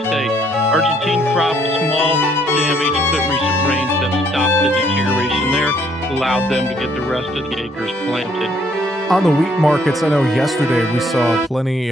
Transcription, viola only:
X:1
M:2/4
L:1/8
Q:1/4=126
K:A
V:1 name="Viola"
c2 e2 | G2 A2 | B2 A2 | c4 |
[K:G] d2 c2 | B4 | B2 c2 | A3 z |
G,2 F,2 | G,2 F,2 | E,2 ^D,2 | E,2 E2 |]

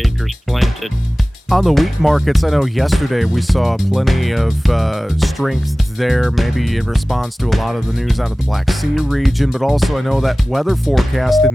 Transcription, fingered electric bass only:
X:1
M:4/4
L:1/16
Q:1/4=104
K:Eb
V:1 name="Fingered electric bass" clef=bass
B,,,2 z B,,,2 z B,,,2 z2 B,,,2 A,,,2 D,,2 | E,,2 z E,,2 z F,,2 F,,2 G,,2 F,,2 D,,2 | E,,2 z E,,2 z D,,2 z2 D,,2 D,,2 G,,,2 | A,,,2 z A,,,2 z B,,,2 B,,,2 C,,2 A,,,2 B,,,2 |
B,,,2 z B,,,2 z B,,,2 z2 B,,,2 C,,2 G,,,2 |]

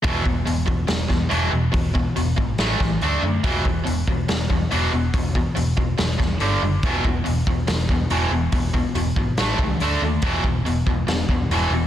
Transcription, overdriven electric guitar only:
X:1
M:4/4
L:1/8
Q:1/4=142
K:A
V:1 name="Overdriven electric guitar" clef=bass
[E,,B,,E,] [E,,B,,] [E,,B,,] [E,,B,,] [E,,B,,] [E,,B,,] [E,,B,,E,] [E,,B,,] | [E,,B,,] [E,,B,,] [E,,B,,] [E,,B,,] [A,,E,A,] [A,,E,] [D,A,D] [D,A,] | [E,,B,,E,] [E,,B,,] [E,,B,,] [E,,B,,] [E,,B,,] [E,,B,,] [E,,B,,E,] [E,,B,,] | [E,,B,,] [E,,B,,] [E,,B,,] [E,,B,,] [E,,B,,] [E,,B,,] [=G,,D,=G,] [G,,D,] |
[E,,B,,E,] [E,,B,,] [E,,B,,] [E,,B,,] [E,,B,,] [E,,B,,] [E,,B,,E,] [E,,B,,] | [E,,B,,] [E,,B,,] [E,,B,,] [E,,B,,] [A,,E,A,] [A,,E,] [D,A,D] [D,A,] | [E,,B,,E,] [E,,B,,] [E,,B,,] [E,,B,,] [E,,B,,] [E,,B,,] [E,,B,,E,] [E,,B,,] |]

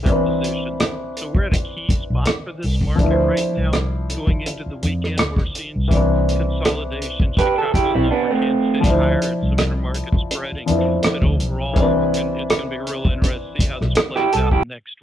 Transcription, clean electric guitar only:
X:1
M:4/4
L:1/16
Q:"Swing 16ths" 1/4=82
K:C
V:1 name="Clean electric guitar"
z16 | z16 | z8 [GB] A [EG] [CE] [B,D] [A,C]3 | z16 |
z12 z [EG] A [EG] |]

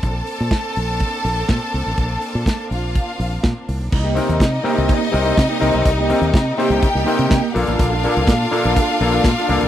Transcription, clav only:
X:1
M:4/4
L:1/8
Q:1/4=124
K:Cdor
V:1 name="Clav"
z8 | z8 | z [C,CEB] z [C,CEB] z [C,CEB] z [C,CEB] | z [C,CEB] z [C,CEc] z [C,CEB] z [B,,B,DA]- |
[B,,B,DA] [B,,B,DA] z [B,,B,DA] z [B,,B,DA] z [B,,B,DA] |]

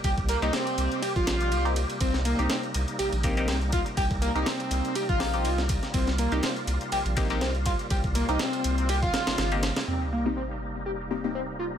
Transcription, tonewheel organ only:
X:1
M:4/4
L:1/8
Q:"Swing 16ths" 1/4=122
K:Cm
V:1 name="Tonewheel organ"
G8 | E8- | E8 | F8- |
F8 | E8 |]
V:2 name="Tonewheel organ" clef=bass
[C,G,B,]8- | [C,G,B,]8- | [C,G,B,]8- | [C,G,B,]8- |
[C,G,B,]8 | [C,G,B,]8 |]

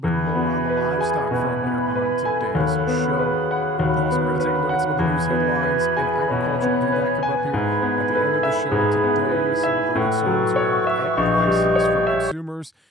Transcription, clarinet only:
X:1
M:4/4
L:1/8
Q:1/4=98
K:E
V:1 name="Clarinet"
E F2 G B3 A- | A2 G2 F2 D2 | E F2 G c3 B- | B z A2 G2 E2 |
A3 e d3 c |]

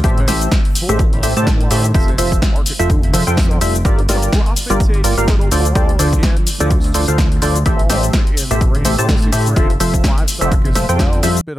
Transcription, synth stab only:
X:1
M:4/4
L:1/16
Q:"Swing 16ths" 1/4=126
K:Aphr
V:1 name="Synth stab"
[A,GAce] z [A,GAce]2 z3 [A,GAce] z2 [A,GAce] [A,GAca] z2 [GAce] z | [F,FAce] z [F,FAce]2 z3 [F,FAce] z2 [F,FAce] [F,FAcg] z2 [G,FAce] z | [G,FGBd] z [G,FGBd]2 z3 [G,FGBd] z2 [G,FGBd] [G,FGBf] z2 [D,FAcd] z | [D,FAcd] z [D,FAcd]2 z3 [D,FAcd] z2 [D,FAcd] [D,FAcf] z2 [FAcd] z |
[A,GAce] z [A,GAce]2 z3 [A,GAce] z2 [A,GAce] [A,GAca] z2 [GAce] z | [F,FAce] z [F,FAce]2 z3 [F,FAce] z2 [F,FAce] [F,FAcg] z2 [G,FAce] z |]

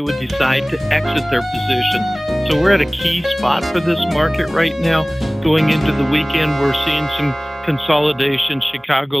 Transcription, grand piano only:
X:1
M:4/4
L:1/8
Q:"Swing" 1/4=163
K:Db
V:1 name="Grand piano"
z4 z [A,CEF] z2 | z4 [B,CEG] z [B,CEG] z | z3 [A,CEF] z [A,CEF]3 | z4 [A,CEF] z [A,CEF] [C,D,A,EF]- |
[C,D,A,EF]8- | [C,D,A,EF]8 |]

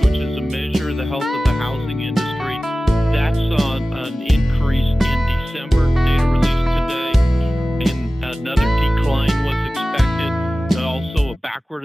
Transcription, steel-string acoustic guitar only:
X:1
M:4/4
L:1/8
Q:"Swing" 1/4=84
K:D
V:1 name="Steel-string acoustic guitar"
[D,A,DF]2 [D,A,DF] [A,DF] [D,A,DF]2 [D,A,DF]2 | [A,,E,A,CE]2 [E,A,CE] [A,CE] [A,,E,A,CE]2 [E,A,CE]2 | [E,,B,,E,^G,B,E]2 [E,G,B,E] [E,G,B,E] [E,,B,,E,G,B,E]2 [E,G,B,E]2 | [A,,E,A,CE] [A,CE] [E,A,CE] [A,CE] [A,,E,A,CE]2 [E,A,CE]2 |]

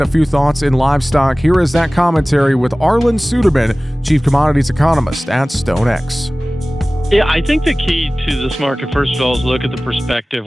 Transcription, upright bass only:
X:1
M:4/4
L:1/16
Q:"Swing 16ths" 1/4=71
K:Bphr
V:1 name="Upright bass" clef=bass
E,,,8 E,,, z B,,,4- B,,, B,,, | E,,,8 z2 E,,,6 | E,,,8 z2 B,,,2 B,,,4 |]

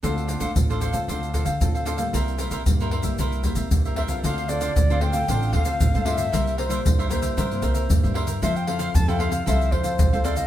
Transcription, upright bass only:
X:1
M:4/4
L:1/16
Q:1/4=114
K:Dm
V:1 name="Upright bass" clef=bass
D,,3 D,, A,,,3 D,, D,,3 D, D,,4 | C,,3 C,, G,,3 C,, C,,3 C, C,,4 | D,,4 D,,4 A,,,2 D,,2 A,,, G,,3 | C,,4 C,,4 G,,2 C,,2 G,, G,,3 |
F,,4 F,,4 C,,2 F,,2 C,, C,,3 |]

